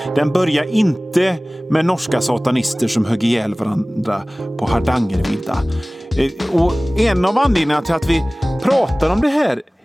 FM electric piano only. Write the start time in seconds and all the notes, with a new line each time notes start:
Already playing: E5
0.05 C3 D#4 G4 G#4 C5
2.07 C#3 D#4 F4 G#4 B4
2.16 C5
4.39 C#3 D#4 F4 G#4 C5
4.67 C#4 F4 G4 A#4
6.69 C#4 E4 G#4 A#4
7.85 A#5
8.14 G#5
8.42 C#4 E4 G#4 C5 G5
8.72 E5
8.89 G#5
9.01 E5